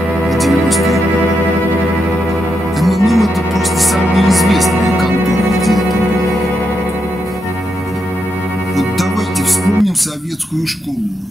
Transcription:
cello
Already playing: E2 G3 E4 B4
2.99 E2 F#3 F#4 A#4
5.13 D2 B4
7.43 F#2 F#3 F#4 A#4

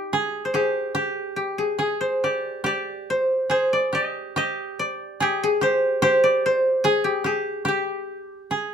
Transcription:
koto
Already playing: D#4 G4
0.13 G#4
0.45 C5
0.54 G4 G#4
0.95 G4
1.36 G4
1.58 G#4
1.78 G#4
2.01 C5
2.24 G4 D5
2.64 G4 D5
3.10 C5
3.50 G#4 C5
3.73 D5
3.93 G4 D#5
4.36 G4 D#5
4.79 D5
5.20 G4 G#4
5.43 G#4
5.61 G4 C5
6.02 G4 C5
6.24 D5
6.46 C5
6.84 G#4
7.04 G4
7.24 G4 G#4
7.65 G4
8.51 G#4

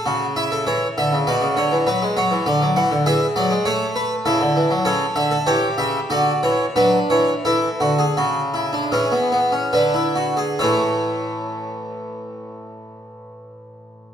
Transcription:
harpsichord
0.06 C#3 F#4
0.36 E4 E5
0.52 A4
0.67 E3 C#5
0.98 D3 E5
1.13 C#3
1.27 B2 F#4 D5
1.42 C#3
1.56 D3 C#5
1.72 E3
1.87 F#3 B4
2.02 G#3
2.17 F#3 C#5
2.31 E3
2.46 D3 D5
2.62 F#3
2.76 E3 F#5
2.91 D3
3.06 E3 G#4 E5
3.36 F#3 D5
3.50 G#3
3.65 A3 A4 C#5
3.96 B4
4.26 C#3 E4 A4
4.41 D3
4.56 E3
4.71 F#3
4.85 C#3 A4 C#5
5.16 D3 E5
5.31 A4
5.46 E3 G4 C#5
5.78 C#3 E5
6.10 D3 F#4 D5
6.43 E3 C#5
6.76 F#3 D4 B4
7.10 E3 C#5
7.45 E3 E4 A4
7.80 D3 F#4
7.98 G#4
8.17 C#3 F#4
8.54 E4
8.73 D4
8.92 E3 C#4 G#4
9.12 B3
9.32 B3
9.52 C#4
9.73 D3 D4 B4
9.94 E4
10.15 F#4
10.37 G#4
10.59 A2 E3 A3 A4 C#5

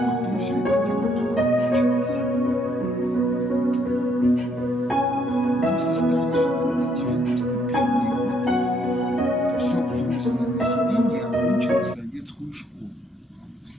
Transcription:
upright piano
Already playing: B2 A#3 B3 F#5 G#5
0.31 F#3
0.65 G#3 C#5
1.02 A#3
1.37 B2 D#5
1.72 B3 C#5
2.09 C#4
2.45 B3
2.80 F#3
3.14 B3
3.50 C#4
3.86 B3
4.21 B2
4.57 B3
4.90 C#4 G#5
5.27 B3
5.62 E3 E5
5.97 B3
6.33 C#4 B4
6.68 B3
7.04 B2
7.40 B3
7.74 C#4 G#5
8.11 B3
8.47 F#3 F#5
8.83 B3
9.18 C#4 D#5
9.53 B3
9.89 B2
10.24 A#3
10.60 B3 E5
10.97 A#3
11.33 B2 D#5
11.69 F#3 C#5

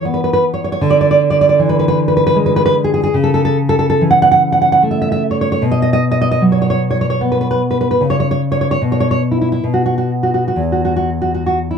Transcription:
nylon-string guitar
Already playing: E3
0.05 B3
0.14 B4
0.24 B4
0.33 B4
0.54 C#5
0.64 C#5
0.72 C#5
0.81 D3
0.90 D5
1.01 D5
1.11 D5
1.30 D5
1.41 D5
1.49 D5
1.59 E3
1.69 B4
1.79 B4
1.88 B4
2.08 B4
2.17 B4
2.27 B4
2.36 G#3
2.46 B4
2.56 B4
2.66 B4
2.84 G#4
2.94 G#4
3.04 G#4
3.14 C#3
3.24 A4
3.34 A4
3.45 A4
3.69 A4
3.79 A4
3.90 A4
4.01 E3
4.11 F#5
4.22 F#5
4.32 F#5
4.52 F#5
4.62 F#5
4.72 F#5
4.82 A3
4.91 E5
5.02 E5
5.12 E5
5.31 C#5
5.41 C#5
5.52 C#5
5.62 B2
5.71 D#5
5.82 D#5
5.93 D#5
6.11 D#5
6.21 D#5
6.31 D#5
6.41 F#3
6.52 C#5
6.62 C#5
6.70 C#5
6.91 C#5
7.01 C#5
7.10 C#5
7.21 B3
7.32 B4
7.41 B4
7.51 B4
7.71 B4
7.81 B4
7.91 B4
8.01 C#3
8.10 C#5
8.20 C#5
8.31 C#5
8.52 C#5
8.61 C#5
8.71 C#5
8.82 B2
8.92 C#5
9.00 C#5
9.11 C#5
9.31 E4
9.41 E4
9.52 E4
9.64 B2
9.74 F#4
9.86 F#4
9.98 F#4
10.23 F#4
10.34 F#4
10.48 F#4
10.56 E2
10.72 F#4
10.85 F#4
10.96 F#4
11.22 F#4
11.34 F#4
11.46 F#4
11.71 E4

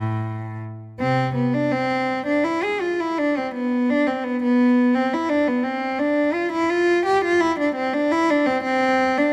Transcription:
cello
Already playing: A2
1.00 C3 C4
1.34 B3
1.54 D4
1.72 C4
2.26 D4
2.44 E4
2.63 G#4
2.80 F4
3.00 E4
3.18 D4
3.37 C4
3.54 B3
3.90 D4
4.07 C4
4.24 B3
4.42 B3
4.95 C4
5.14 E4
5.29 D4
5.48 B3
5.64 C4
5.99 D4
6.34 F4
6.52 E4
6.70 F4
7.06 G4
7.25 F4
7.40 E4
7.59 D4
7.75 C4
7.94 D4
8.11 E4
8.30 D4
8.46 C4
8.63 C4
9.18 D4

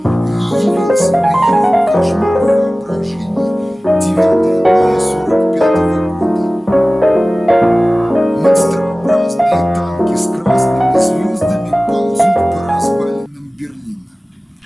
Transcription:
upright piano
0.04 A#1 A#2
0.51 G#3 A#3 C#4 C#5
0.67 F4
0.77 G#4
0.90 C5
0.99 F1 C#5
1.14 F5
1.24 G#5
1.34 C6
1.42 A#5
1.47 G#3 A#3 C#4
1.53 G#5
1.64 F#5
1.73 F5
1.87 D#5
1.94 F1 F2 C#5
2.11 F4
2.22 G#4
2.35 C5
2.41 G#3 A#3 C#4
2.48 C#5
2.89 F1
3.36 G#3 A#3 C#4
3.84 F#2 D#4 D#5
4.17 E4 A#4 C#5 E5
4.32 F#3 A#3 E4
4.65 F#4 A#4 C#5 F#5
4.80 C#2
5.27 F#3 A#3 E4 A#4 C#5 E5
5.61 D#4 A4 C5 D#5
5.74 F2
6.21 F#3 A3 D#4 F4
6.67 C2
6.72 C#4 C#5
7.02 D#4 A4 C5 D#5
7.15 F#3 A3 D#4 F4
7.48 F4 A#4 C#5 F5
7.61 A#1 A#2
8.09 G#3 A#3 C#4
8.15 D#4 D#5
8.44 C#4 G#4 A#4 C#5
8.56 F1
9.04 G#3 A#3 C#4
9.09 D#5
9.39 F5
9.52 F2
9.99 F#3 A3 D#4 F4
10.46 C2 C3 F5
10.80 F#5
10.94 F#3 A3 D#4 F4 C#5
11.41 A#1 D#5
11.73 F5
11.88 G#3 A#3 C#4
12.20 F5
12.36 F1 F2
12.69 G#5
12.82 G#3 A#3 C#4

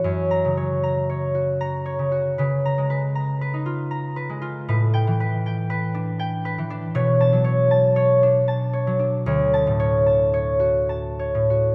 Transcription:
harp
Already playing: F#4
0.04 F#2 C#5
0.31 A#5
0.45 C#3
0.57 C#5
0.83 A#5
1.10 C#5
1.35 F#4
1.61 A#5
1.86 C#5
1.99 C#3
2.12 F#4
2.38 C#3 B4
2.65 A#5
2.78 G#3
2.90 B4
3.15 A#5
3.41 B4
3.54 D#4
3.66 F4
3.91 A#5
4.16 B4
4.29 G#3
4.42 F4
4.68 A2 B4
4.94 G5
5.07 E3
5.20 B4
5.46 G5
5.70 B4
5.95 D4
6.19 G5
6.45 B4
6.58 E3
6.70 D4
6.95 B2 C#5
7.21 A5
7.33 F#3
7.44 C#5
7.71 A5
7.96 C#5
8.23 D4
8.48 A5
8.73 C#5
8.87 F#3
8.99 D4
9.26 D2 C#5
9.54 A5
9.67 A2
9.80 C#5
10.06 A5
10.34 C#5
10.60 F#4
10.89 A5
11.19 C#5
11.35 A2
11.50 F#4

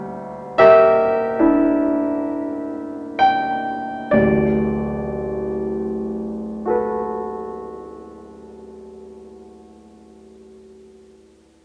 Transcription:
grand piano
Already playing: D2 G3 F#5
0.58 G4 A#4 E5
1.39 D4 E4
3.19 G5
4.11 D1 A1 D5
6.65 F#4 A4 B4

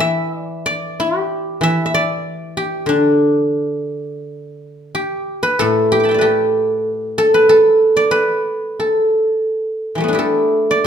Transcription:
guzheng
Already playing: E3 A4 G5
0.00 E5
0.39 D5
0.66 D5
1.00 G4
1.61 E3 E5
1.86 E5
1.94 D5
2.57 G4
2.86 D3 D4
4.95 G4
5.43 B4
5.59 A2 A4
5.92 G4
6.00 B5 D6
6.05 G5 A5
6.11 D5 E5
6.19 G4 A4 B4
7.18 A4
7.34 B4
7.49 A4
7.97 D5
8.11 B4
8.80 A4
9.95 E3 G3
10.00 A3 B3
10.08 D4
10.13 E4 G4
10.19 A4
10.71 D5

